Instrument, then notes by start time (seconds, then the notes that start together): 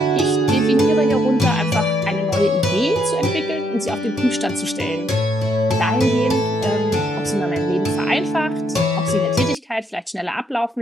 twelve-string acoustic guitar
Already playing: D3 E3 E4 F#4
0.19 G#4
0.48 A3 A4
0.79 B4
1.10 E4
1.40 E3 B4
1.72 D5
2.02 G#4
2.32 E4 C#5
2.63 B4
2.96 G#4
3.23 G3 G4
3.88 D4
4.17 D4
4.49 D4
4.80 B4
5.09 A2 C#5
5.41 E4
5.71 A4
6.01 E3 B4
6.30 A4
6.62 G#4
6.92 D3 A4
7.25 E4
7.56 E4
7.85 A3 A4
8.75 E3 C#5
9.08 G#4
9.37 B4